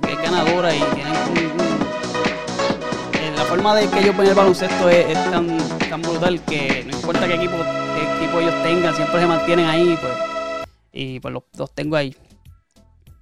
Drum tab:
RD |--x---x---x---x-|--x---x---x---x-|--x---x---x---x-|--x---x---x---x-|
HH |xxoxxxo-xxoxxxox|xxoxxxoxxxoxxxox|xxo-xxoxxxoxxxox|xxoxxxoxxxoxxxox|
SH |x-xxx-xxx-xxx-xx|xxxxx-xxxxxxxxxx|x-xxx-xxx-xxx-xx|xxxxx-xxxxxxxxxx|
CP |----x-----x-x---|----x-------x---|----x-----x-x---|----x-------x---|
SD |----------------|----------------|----------------|----------------|
BD |o---o---o---o---|o---o---o-o-o---|o---o---o---o---|o---o---o-o-o---|

RD |----------------|----------------|
HH |o---------------|----------------|
SH |----------------|----------------|
CP |----------------|----------------|
SD |o---------------|----------------|
BD |----------------|----------------|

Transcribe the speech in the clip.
es ganadora y tienen un, un- eh, la forma de que ellos ven el baloncesto es, es tan, tan brutal que no importa qué equipo, qué equipo ellos tengan, siempre se mantienen ahí, pues, y pues los, los tengo ahí.